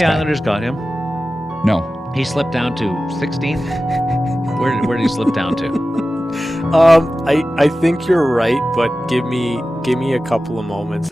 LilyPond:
<<
  \new Staff \with { instrumentName = "Harp" } { \time 3/4 \key b \mixolydian \tempo 4 = 82 <fis' gis' b' fis'' gis'' b''>4 <a' a''>4 <cis'' cis'''>4 | <b' b''>8 <a' a''>8 <gis' gis''>4 <fis' fis''>4 | \key e \major <b' b''>4 <cis'' cis'''>4 <e'' e'''>4 | <cis'' cis'''>4 <e'' e'''>4 <gis'' gis'''>8 <b' b''>8 |
<cis'' cis'''>4 <dis'' dis'''>4 <gis' gis''>4 | }
  \new Staff \with { instrumentName = "Harp" } { \time 3/4 \key b \mixolydian <e,, e, gis b>16 fis16 b16 e'16 fis'16 e'16 b16 e'16 fis'16 b16 fis16 b,16 | <e,, e,>16 fis16 cis'16 dis'16 cis'16 fis16 b,16 fis16 cis'16 fis16 b,16 fis16 | \key e \major <a,, a,>16 a16 cis'16 e'16 a'16 e'16 cis'16 e'16 a'16 cis'16 a16 e16 | <e,, e,>16 fis16 b16 e'16 fis'16 e'16 b16 e'16 fis'16 b16 fis16 b,16 |
cis,16 e16 b16 dis'16 e'16 dis'16 b16 dis'16 e'16 b16 e16 gis,16 | }
>>